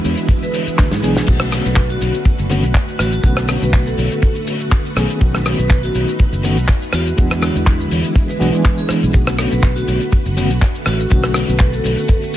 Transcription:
Already playing: D3 E3 G#3 B3 D4 E4 F#4 B4
0.04 E2, open hi-hat, shaker
0.17 closed hi-hat, shaker
0.29 kick, closed hi-hat, shaker
0.42 B4, closed hi-hat, shaker
0.53 open hi-hat, shaker
0.67 muted fingered electric bass stroke, closed hi-hat, shaker
0.78 D2, kick, snare, clap, closed hi-hat, shaker
0.91 G#2 G#4, snare, closed hi-hat, shaker
1.02 B1 E3 G#3 B3 D4 G#4, open hi-hat, shaker
1.16 snare, closed hi-hat, shaker
1.26 B1 D3 A3 B3 C#4 F#4, kick, closed hi-hat, crash, shaker
1.40 cross-stick, closed hi-hat, shaker
1.51 cross-stick, open hi-hat, shaker
1.65 B1 B4, closed hi-hat, shaker
1.76 kick, clap, closed hi-hat, shaker
1.89 F#4, closed hi-hat, shaker
2.01 B1 F#4, open hi-hat, shaker
2.14 closed hi-hat, shaker
2.25 kick, closed hi-hat, shaker
2.39 F#1, closed hi-hat, shaker
2.50 D3 A3 B3 C#4 F#4, open hi-hat, shaker
2.63 B1, closed hi-hat, shaker
2.74 kick, clap, closed hi-hat, shaker
2.88 closed hi-hat, shaker
2.99 A1 F#4, cross-stick, open hi-hat, shaker
3.12 F#4, closed hi-hat, shaker
3.23 B1 D3 A3 B3 C#4 F#4, kick, closed hi-hat, shaker
3.37 cross-stick, closed hi-hat, shaker
3.48 cross-stick, open hi-hat, shaker
3.62 B1 B4, closed hi-hat, shaker
3.73 B4, kick, clap, closed hi-hat, shaker
3.86 A4, closed hi-hat, shaker
3.98 B1, open hi-hat, shaker
4.11 closed hi-hat, shaker
4.22 kick, closed hi-hat, shaker
4.35 closed hi-hat, shaker
4.47 open hi-hat, shaker
4.60 closed hi-hat, shaker
4.72 kick, clap, closed hi-hat, shaker
4.85 closed hi-hat, shaker
4.96 B1 D#3 A3 B3 C#4 D#4 G#4, cross-stick, open hi-hat, shaker
5.10 closed hi-hat, shaker
5.20 B1 D#3 A3 B3 C#4 F#4, kick, closed hi-hat, shaker
5.35 cross-stick, closed hi-hat, shaker
5.45 cross-stick, open hi-hat, shaker
5.59 B1 B4, closed hi-hat, shaker
5.70 kick, clap, closed hi-hat, shaker
5.83 F#4, closed hi-hat, shaker
5.94 B1 F#4, open hi-hat, shaker
6.08 closed hi-hat, shaker
6.19 kick, closed hi-hat, shaker
6.33 F#1, closed hi-hat, shaker
6.43 D#3 A3 B3 C#4 F#4, open hi-hat, shaker
6.57 B1, closed hi-hat, shaker
6.68 kick, clap, closed hi-hat, shaker
6.82 closed hi-hat, shaker
6.93 E2 D3 G#3 E4 F#4, cross-stick, open hi-hat, shaker
7.06 F#4, closed hi-hat, shaker
7.17 E2 E3 G#3 B3 D4 F#4, kick, closed hi-hat, shaker
7.30 cross-stick, closed hi-hat, shaker
7.42 F#4, cross-stick, open hi-hat, shaker
7.56 E2, closed hi-hat, shaker
7.67 kick, clap, closed hi-hat, shaker
7.79 closed hi-hat, shaker
7.91 E2, open hi-hat, shaker
8.04 closed hi-hat, shaker
8.16 kick, closed hi-hat, shaker
8.28 B4, closed hi-hat, shaker
8.39 B1 E3 G#3 B3 D4 F#4, open hi-hat, shaker
8.53 E3 G#3 B3 D4 E4, closed hi-hat, shaker
8.65 kick, clap, closed hi-hat, shaker
8.78 G#4, closed hi-hat, shaker
8.89 muted fingered electric bass stroke, cross-stick, open hi-hat, shaker
9.03 B1, closed hi-hat, shaker
9.13 B1 D3 A3 B3 C#4 F#4 B4, kick, closed hi-hat, shaker
9.27 cross-stick, closed hi-hat, shaker
9.39 cross-stick, open hi-hat, shaker
9.51 B1 B4, closed hi-hat, shaker
9.63 kick, clap, closed hi-hat, shaker
9.76 F#4, closed hi-hat, shaker
9.87 B1 F#4, open hi-hat, shaker
10.01 closed hi-hat, shaker
10.12 kick, closed hi-hat, shaker
10.26 F#1, closed hi-hat, shaker
10.36 D3 A3 B3 C#4 F#4, open hi-hat, shaker
10.50 B1, closed hi-hat, shaker
10.62 kick, clap, closed hi-hat, shaker
10.75 closed hi-hat, shaker
10.86 A1 F#4, cross-stick, open hi-hat, shaker
10.98 F#4, closed hi-hat, shaker
11.10 B1 D3 A3 B3 C#4 F#4, kick, closed hi-hat, shaker
11.24 cross-stick, closed hi-hat, shaker
11.34 cross-stick, open hi-hat, shaker
11.48 B1 B4, closed hi-hat, shaker
11.59 B4, kick, clap, closed hi-hat, shaker
11.73 A4, closed hi-hat, shaker
11.84 B1, open hi-hat, shaker
11.98 closed hi-hat, shaker
12.08 kick, closed hi-hat, shaker
12.22 closed hi-hat, shaker
12.34 shaker

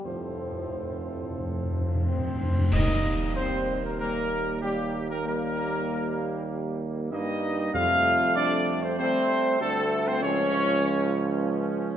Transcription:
0.03 F1 F2 A2 F3 C4 A4 C5
0.12 F2
0.19 F2
0.28 F2
0.36 F2
0.44 F2
0.52 F2
0.60 F2
0.67 F2
0.75 F2
0.83 F2
0.90 F2
0.98 F2
1.06 F2
1.14 F2
1.22 F2
1.30 F2
1.37 F2
1.46 F2
1.54 F2
1.63 F2
1.71 F2
1.78 F2
1.86 F2
1.95 F2
2.02 F2 C4 C5
2.11 F2
2.19 F2
2.27 F2
2.35 F2
2.43 F2
2.51 F2
2.58 F2
2.71 D#2 G3 A#3 D#4 D#5, concert bass drum, crash
3.36 C4 C5
3.83 A#3 A#4
3.99 G3 A#3 A#4
4.62 G3 A#3 G4
5.09 A#3 A#4
5.24 G3 A#3 A#4
7.11 G2 G3 A#3 D#4 D#5
7.74 F2 G3 A3 F4 F5
8.36 D4 D5
8.83 C4 C5
8.98 G3 A3 C4 C5
9.60 D2 G3 A3 A4
10.06 C4 C5
10.20 C#2 F3 C#4 C#5

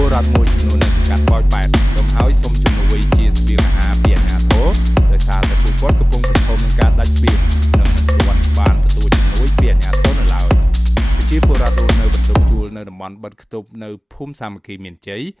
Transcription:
Already playing: D2
0.01 closed hi-hat
0.12 open hi-hat, shaker
0.24 closed hi-hat, shaker
0.35 kick, closed hi-hat, shaker
0.47 snare, closed hi-hat
0.59 open hi-hat, shaker
0.70 closed hi-hat, shaker
0.81 kick, snare, open hi-hat, shaker
0.93 closed hi-hat
1.05 open hi-hat, shaker
1.16 closed hi-hat, shaker
1.28 G1, kick, closed hi-hat, shaker
1.39 closed hi-hat
1.51 open hi-hat, shaker
1.62 closed hi-hat, shaker
1.74 kick, snare, closed hi-hat, shaker
1.85 closed hi-hat
1.97 open hi-hat, shaker
2.08 closed hi-hat, shaker
2.20 kick, closed hi-hat, shaker
2.32 closed hi-hat
2.43 open hi-hat, shaker
2.55 closed hi-hat, shaker
2.66 kick, snare, closed hi-hat, shaker
2.78 closed hi-hat
2.89 open hi-hat, shaker
3.01 closed hi-hat, shaker
3.12 A#1, kick, closed hi-hat, shaker
3.24 closed hi-hat
3.35 open hi-hat, shaker
3.47 closed hi-hat, shaker
3.58 kick, snare, closed hi-hat, shaker
3.70 closed hi-hat
3.82 open hi-hat, shaker
3.93 closed hi-hat, shaker
4.05 kick, closed hi-hat, shaker
4.16 snare, closed hi-hat
4.28 open hi-hat, shaker
4.39 closed hi-hat, shaker
4.51 kick, snare, open hi-hat, shaker
4.62 closed hi-hat
4.74 open hi-hat, shaker
4.85 closed hi-hat, shaker
4.97 F1, kick, closed hi-hat, shaker
5.08 closed hi-hat
5.20 open hi-hat, shaker
5.32 closed hi-hat, shaker
5.43 kick, snare, closed hi-hat, shaker
5.55 closed hi-hat
5.66 open hi-hat, shaker
5.78 closed hi-hat, shaker
5.89 kick, closed hi-hat, shaker
6.01 closed hi-hat
6.12 open hi-hat, shaker
6.24 cross-stick, closed hi-hat, shaker
6.35 kick, snare, closed hi-hat, shaker
6.47 closed hi-hat
6.58 open hi-hat, shaker
6.70 closed hi-hat, shaker
6.81 D2, kick, closed hi-hat, shaker
6.93 closed hi-hat
7.05 open hi-hat, shaker
7.16 closed hi-hat, shaker
7.27 kick, snare, closed hi-hat, shaker
7.39 closed hi-hat
7.51 open hi-hat, shaker
7.62 closed hi-hat, shaker
7.74 kick, closed hi-hat, shaker
7.85 snare, closed hi-hat
7.97 open hi-hat, shaker
8.09 cross-stick, closed hi-hat, shaker
8.20 kick, snare, open hi-hat, shaker
8.31 closed hi-hat
8.43 open hi-hat, shaker
8.55 closed hi-hat, shaker
8.66 G1, kick, closed hi-hat, shaker
8.78 closed hi-hat
8.89 open hi-hat, shaker
9.01 closed hi-hat, shaker
9.12 kick, snare, closed hi-hat, shaker
9.24 closed hi-hat
9.35 open hi-hat, shaker
9.47 closed hi-hat, shaker
9.58 kick, closed hi-hat, shaker
9.70 closed hi-hat
9.82 open hi-hat, shaker
9.93 cross-stick, closed hi-hat, shaker
10.05 kick, snare, closed hi-hat, shaker
10.16 closed hi-hat
10.28 open hi-hat, shaker
10.39 closed hi-hat, shaker
10.51 A#1, kick, closed hi-hat, shaker
10.62 closed hi-hat
10.74 open hi-hat, shaker
10.86 closed hi-hat, shaker
10.97 kick, snare, closed hi-hat, shaker
11.09 closed hi-hat
11.20 open hi-hat, shaker
11.32 closed hi-hat, shaker
11.43 kick, closed hi-hat, shaker
11.55 snare, closed hi-hat
11.66 cross-stick, open hi-hat, shaker
11.78 cross-stick, closed hi-hat, shaker
11.89 kick, snare, open hi-hat, shaker
12.01 closed hi-hat
12.12 open hi-hat, shaker
12.24 closed hi-hat, shaker
12.35 F1, kick

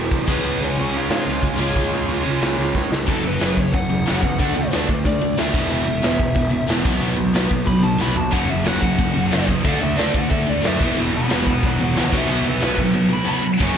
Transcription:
Already playing: E1 E2 B2 E3
0.11 C2, kick, crash
0.27 C#2 C#3 G#3 B3 C#4, kick, crash
0.32 B4
0.44 C#2, crash
0.61 C#2 C#4 C#5
0.77 C#2 C#4 C#5, crash
0.92 C#3 G#3 C#4
0.97 F4 F5
1.10 G#2 F4, snare, crash
1.14 F5
1.26 C#2
1.43 C#2, kick, crash
1.57 C#2 C#3 G#3 C#4
1.76 C#2, kick, crash
1.93 C#2
2.08 C#2, crash
2.23 C#2 G#3 C#4
2.27 C#3
2.42 C#2, snare, crash
2.58 C#2
2.75 C#2, kick, snare
2.92 C#2, snare
3.06 F#1 F#2 C#3 F#3 A4, kick, crash
3.24 F#1 F#2 C#3 B4
3.40 F#1 F#2 C#3 F#3, snare, crash
3.57 F#1 F#2 C#3 C#5, kick
3.73 F#1 F#2 C#3 F#5, kick, crash
3.90 F#1 F#2 C#3
4.06 F#1 F#2 C#3 F#3, snare, crash
4.23 E2 F#2 C#3, kick
4.39 D2 D3 A3 D4, kick, crash
4.56 D2 D3 A3
4.72 D2 D3 A3 D4, snare, crash
4.89 D2 D3 A3, kick
5.05 D2 D3 A3 D5, kick, crash
5.21 D3 A3
5.37 D2 D3 A3 D4 E5, snare, crash
5.54 E1 E2 B2 E3, kick, crash
5.70 E1 E2 B2 E3 E5, crash
5.86 E1 E2 B2
6.02 E1 E2 B2 E3 E5, snare, crash
6.19 E2 B2, kick
6.36 E1 E2 B2, kick, crash
6.52 E1 E2 B2
6.68 E1 E2 B2 E3, snare, crash
6.84 B1 B2 F#3 B3, kick
7.01 B1 B2 F#3 B3, crash
7.17 B1 B2 F#3
7.34 B1 B2 F#3 B3, snare, crash
7.49 B1 B2 F#3, kick
7.67 B1 B2 F#3 B5, kick, crash
7.83 B2 F#3 A5
7.99 B1 B2 F#3 B3 B5, snare
8.15 B1 B2 F#3 A5, floor tom
8.31 F#1 F#2 C#3 F#3 F#5, kick, crash
8.48 F#1 F#2 C#3 E5
8.64 F#1 F#2 C#3 F#3 F#5, snare, crash
8.81 F#1 F#2 C#3 F#5, kick
8.98 F#1 F#2 C#3, kick, crash
9.15 F#1 F#2 C#3
9.31 F#1 F#2 C#3 F#3, snare, crash
9.48 E2 F#2 C#3, kick
9.64 D2 D3 A3 D4 F#5, kick, crash
9.81 D2 D3 A3 E5
9.96 D2 D3 A3 D4 D5, snare, crash
10.13 D2 D3 A3 F#5, kick
10.29 D2 D3 A3 E5, kick, crash
10.47 D3 A3 D5
10.64 F#2 D3 A3 D4 E5, snare, crash
10.80 E1 E2 B2 E3, kick, crash
10.96 E1 E2 B2 E3, crash
11.13 E1 E2 B2 F#5
11.17 B5
11.29 E1 E2 B2 E3 F#5 B5, snare, crash
11.47 E1 E2 B2 F#5, kick
11.51 B5
11.63 E1 E2 B2 C#5, kick, crash
11.67 F#5
11.79 E1 E2 B2 C#5
11.84 F#5
11.95 C#2 E2 B2 E3, snare, crash
11.99 C#5 F#5
12.12 B1 B2 F#3 B3, kick, crash
12.17 B4 E5
12.28 B1 B2 F#3 B3 B4, crash
12.33 E5
12.46 B1 B2 F#3 B4 E5
12.61 B1 B2 F#3 B3 B4, snare, crash
12.78 G#1 B2 F#3, kick
12.94 B2 F#3
13.10 B2 F#3 B5
13.25 B2 F#3 B3 B5
13.42 B2 F#3
13.59 F#1 F#2 C#3 F#3 C#4 C#5, kick, crash

